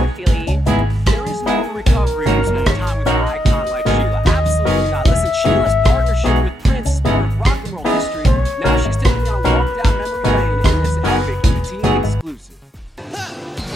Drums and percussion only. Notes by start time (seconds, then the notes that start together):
0.26 kick, closed hi-hat, low conga
0.47 closed hi-hat
0.67 closed hi-hat, low conga
1.06 kick, cross-stick, closed hi-hat, high conga
1.26 closed hi-hat, high conga
1.47 closed hi-hat
1.86 kick, closed hi-hat, low conga
2.07 closed hi-hat
2.26 closed hi-hat, low conga
2.66 kick, cross-stick, closed hi-hat, high conga
2.87 closed hi-hat
3.06 closed hi-hat, high conga
3.27 closed hi-hat
3.45 kick, closed hi-hat, low conga
3.67 closed hi-hat
3.86 cross-stick, closed hi-hat, low conga
4.25 kick, cross-stick, closed hi-hat, high conga
4.46 closed hi-hat, high conga
4.67 open hi-hat
4.86 closed hi-hat
5.05 kick, closed hi-hat, low conga
5.25 closed hi-hat
5.45 closed hi-hat, low conga
5.66 closed hi-hat
5.85 kick, cross-stick, closed hi-hat, high conga
6.06 closed hi-hat
6.26 closed hi-hat, high conga
6.65 kick, closed hi-hat, low conga
6.86 closed hi-hat
7.05 closed hi-hat, low conga
7.45 kick, cross-stick, closed hi-hat, high conga
7.65 closed hi-hat, high conga
7.86 open hi-hat
8.25 kick, closed hi-hat, low conga
8.45 closed hi-hat
8.65 closed hi-hat, low conga
9.05 kick, cross-stick, closed hi-hat, high conga
9.25 closed hi-hat
9.45 closed hi-hat, high conga
9.84 kick, closed hi-hat, low conga
10.05 closed hi-hat
10.25 closed hi-hat, low conga
10.64 kick, cross-stick, closed hi-hat, high conga
10.84 closed hi-hat, high conga
11.04 open hi-hat
11.24 closed hi-hat
11.44 kick, closed hi-hat, low conga
11.64 closed hi-hat
11.83 closed hi-hat, low conga